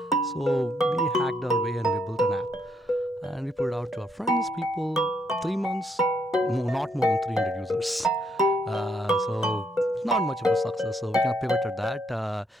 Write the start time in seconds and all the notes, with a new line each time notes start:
Already playing: A#4
0.12 D4 B5
0.46 B4
0.80 B4 F#5 D6
0.98 B5
1.15 F#4 C#6
1.50 A#4 B5
1.85 A#4 E5 A#5
2.19 B4 B5
2.54 D5
2.89 B4
3.24 D5
3.59 B4
3.93 D5
4.27 E4 G5 B5
4.62 G5
4.96 B4 B5 D6
5.30 E5 A5 C#6
5.64 G5
5.99 B4 G5 B5
6.34 F#4 C#5 F#5
6.68 E5
7.02 A#4 E5 G5
7.36 C#5 E5 F#5
7.70 A#4
8.05 E5 F#5 A#5
8.39 G4 G5 B5
8.75 D5
9.09 B4 B5 D6
9.43 D5 A5 C#6
9.77 B4
10.11 D5 G5 B5
10.45 A#4 C#5 F#5
10.79 C#5
11.14 C#5 E5 G5
11.49 C#5 F#5
11.84 C#5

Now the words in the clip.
So we hacked our way and we built an app and we put it out to our friends, people. Three months, more, not more than 300 users. Uh, so not much of a success. So we kind of pivoted that. Uh,